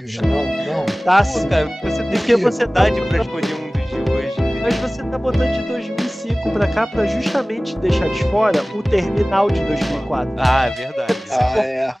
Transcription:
0.21 fingered electric bass C#2, grand piano E3 G#3 B3 C#4 E4, violin section E5, kick
0.73 violin section C#5
0.88 snare
1.19 fingered electric bass B1, violin section E5, kick
1.35 grand piano D#3 G#3 B3 C#4 E4
1.51 violin section E5, kick
1.69 violin section F#5
1.82 fingered electric bass C#2, grand piano E3 G#3 B3 C#4 E4, violin section E5
2.15 snare
2.46 grand piano D#3 G#3 B3 C#4 E4
2.65 fingered electric bass G#1
2.78 fingered electric bass A1, grand piano B2 C3 G3 A3 E4, violin section C5, kick
3.11 fingered electric bass B1, kick
3.27 violin section B4
3.43 snare
3.75 fingered electric bass G1, violin section C5, kick
3.92 grand piano C3 G3 A3 B3 E4
4.06 violin section C5, kick
4.24 violin section C#5
4.37 fingered electric bass G#1, grand piano C3 G3 A3 B3 E4, violin section E5, kick
4.71 fingered electric bass A1, snare
5.01 fingered electric bass B1, grand piano C3 G3 A3 B3 E4
5.31 fingered electric bass C#2, grand piano E3 G#3 B3 C#4 E4, violin section E5, kick
5.83 violin section C#5
5.98 snare
6.30 fingered electric bass B1, violin section E5, kick
6.46 grand piano D#3 G#3 B3 C#4 E4
6.61 violin section E5, kick
6.79 violin section F#5
6.92 fingered electric bass C#2, grand piano E3 G#3 B3 C#4 E4, violin section E5
7.26 snare
7.57 grand piano D#3 G#3 B3 C#4 E4
7.76 fingered electric bass G#1
7.88 fingered electric bass A1, grand piano B2 C3 G3 A3 E4, violin section C5, kick
8.21 fingered electric bass B1, kick
8.39 violin section B4
8.54 snare
8.85 fingered electric bass G1, violin section C5, kick
9.03 grand piano C3 G3 A3 B3 E4
9.16 violin section C5, kick
9.35 violin section C#5
9.48 fingered electric bass G#1, grand piano C3 G3 A3 B3 E4, violin section E5, kick
9.81 fingered electric bass A1, snare
10.11 fingered electric bass B1, grand piano C3 G3 A3 B3 E4
10.44 fingered electric bass C#2, violin section E5, kick, closed hi-hat
10.76 closed hi-hat
10.94 violin section C#5
11.09 snare, closed hi-hat
11.40 fingered electric bass B1, violin section E5, kick

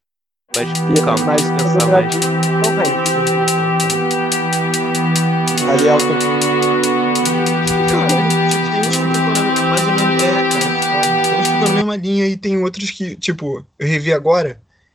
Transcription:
0.54 string section E3 B3 G4, closed hi-hat
0.75 closed hi-hat
0.96 closed hi-hat
1.17 closed hi-hat
1.38 closed hi-hat
1.59 closed hi-hat
1.80 closed hi-hat
2.12 closed hi-hat
2.22 string section C4, closed hi-hat
2.43 closed hi-hat
2.64 closed hi-hat
2.85 closed hi-hat
3.06 closed hi-hat
3.27 closed hi-hat
3.48 closed hi-hat
3.80 closed hi-hat
3.90 string section E3 B3, closed hi-hat
4.11 closed hi-hat
4.32 closed hi-hat
4.53 closed hi-hat
4.74 closed hi-hat
4.95 closed hi-hat
5.16 closed hi-hat
5.48 closed hi-hat
5.58 string section D3 F#4, closed hi-hat
5.79 closed hi-hat
6.00 closed hi-hat
6.21 closed hi-hat
6.42 closed hi-hat
6.62 closed hi-hat
6.83 closed hi-hat
7.15 closed hi-hat
7.25 string section E3 G4, closed hi-hat
7.46 closed hi-hat
7.67 closed hi-hat
7.88 closed hi-hat
8.09 closed hi-hat
8.30 closed hi-hat
8.51 closed hi-hat
8.83 closed hi-hat
8.93 string section C4 G4, closed hi-hat
9.14 closed hi-hat
9.35 closed hi-hat
9.56 closed hi-hat
9.77 closed hi-hat
9.98 closed hi-hat
10.19 closed hi-hat
10.51 closed hi-hat
10.61 string section B3, closed hi-hat
10.82 closed hi-hat
11.03 closed hi-hat
11.24 closed hi-hat
11.45 closed hi-hat
11.66 closed hi-hat

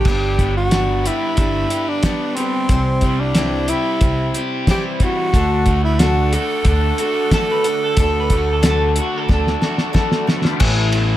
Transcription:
Already playing: tenor saxophone G4
0.05 upright bass G1, overdriven electric guitar G2, steel-string acoustic guitar G3 D4, kick, crash
0.09 steel-string acoustic guitar G4 B4
0.38 overdriven electric guitar B3, steel-string acoustic guitar D4 G4 B4, kick, closed hi-hat
0.57 tenor saxophone F#4
0.71 steel-string acoustic guitar G3 D4 B4, snare, closed hi-hat
1.06 steel-string acoustic guitar D4 G4 B4, tenor saxophone E4, closed hi-hat
1.37 upright bass G1, steel-string acoustic guitar G3 D4 G4 B4, kick, closed hi-hat
1.70 overdriven electric guitar G4, steel-string acoustic guitar B4, closed hi-hat
1.74 steel-string acoustic guitar D4 G4
1.89 tenor saxophone D4
2.03 steel-string acoustic guitar G3 D4 G4 B4, overdriven electric guitar B3, kick, snare, closed hi-hat
2.36 overdriven electric guitar G3, tenor saxophone C4, steel-string acoustic guitar B4, closed hi-hat
2.40 steel-string acoustic guitar D4 G4
2.69 upright bass C2, steel-string acoustic guitar C3 E3 G3 C4 E4 C5, kick, closed hi-hat
3.01 overdriven electric guitar G3, steel-string acoustic guitar C5, kick, closed hi-hat
3.05 steel-string acoustic guitar G3 C4 E4
3.20 tenor saxophone D4
3.35 steel-string acoustic guitar C3 E3 G3 C4 E4 C5, snare, closed hi-hat
3.68 tenor saxophone E4, overdriven electric guitar G4, steel-string acoustic guitar C5, closed hi-hat
3.72 steel-string acoustic guitar G3 C4 E4
4.01 upright bass C2, steel-string acoustic guitar G3 C4, kick, closed hi-hat
4.05 steel-string acoustic guitar E4 C5
4.34 steel-string acoustic guitar G3 C4 E4 C5, overdriven electric guitar G4, closed hi-hat
4.67 steel-string acoustic guitar C3 E3 G3 C4 E4 C5, tenor saxophone G4, kick, snare, closed hi-hat
5.00 overdriven electric guitar E3, steel-string acoustic guitar G3 C4 E4 C5, kick, closed hi-hat
5.04 tenor saxophone F#4
5.32 upright bass D2, steel-string acoustic guitar D3 A3 D4 F#4 A4, tonewheel organ A3 D4 F#4, kick, closed hi-hat
5.66 overdriven electric guitar A3, steel-string acoustic guitar D4 F#4 A4, kick, closed hi-hat
5.84 tenor saxophone E4
5.99 steel-string acoustic guitar D3 A3 D4 F#4 A4, tenor saxophone F#4, snare, closed hi-hat
6.33 steel-string acoustic guitar D4 F#4 A4, tenor saxophone A4, closed hi-hat
6.65 upright bass D2, steel-string acoustic guitar A3 D4 F#4 A4, kick, closed hi-hat
6.98 steel-string acoustic guitar F#4 A4, closed hi-hat
7.02 steel-string acoustic guitar D4
7.31 steel-string acoustic guitar D3 A3 D4 F#4 A4, clean electric guitar A4, kick, snare, closed hi-hat
7.51 clean electric guitar B4
7.64 overdriven electric guitar D3, steel-string acoustic guitar D4 F#4 A4, clean electric guitar F#4, closed hi-hat
7.84 clean electric guitar A4
7.95 upright bass D2, steel-string acoustic guitar D3, tonewheel organ F#3 A3 D4, kick, closed hi-hat
7.99 steel-string acoustic guitar A3 D4 F#4 A4, clean electric guitar A4
8.20 clean electric guitar B4
8.30 overdriven electric guitar A3, steel-string acoustic guitar D4 F#4 A4, kick, closed hi-hat
8.38 clean electric guitar F#4
8.53 clean electric guitar A4
8.62 steel-string acoustic guitar D3 A3 D4 F#4 A4, snare, closed hi-hat
8.70 clean electric guitar A4
8.88 clean electric guitar B4
8.96 steel-string acoustic guitar D4 F#4 A4, closed hi-hat
9.02 clean electric guitar F#4
9.18 clean electric guitar A4
9.28 upright bass D2, steel-string acoustic guitar A3 D4 F#4 A4, kick, snare
9.34 clean electric guitar A4
9.47 snare
9.61 steel-string acoustic guitar D4 F#4 A4, snare
9.78 snare
9.93 steel-string acoustic guitar D3 A3 D4 F#4 A4, kick, snare
10.12 snare
10.27 overdriven electric guitar D3, tonewheel organ A3 B3, steel-string acoustic guitar D4 F#4 A4, snare
10.35 tonewheel organ C4 D4
10.40 tonewheel organ E4
10.44 tonewheel organ F4 G4 A4, snare
10.51 tonewheel organ B4 C5
10.57 steel-string acoustic guitar A2 E3 B3 C#4 E4 A4, tonewheel organ B3 C#4 A4 D5, kick, crash
10.61 upright bass A1, overdriven electric guitar A3
10.92 steel-string acoustic guitar B3 C#4 E4 A4, ride

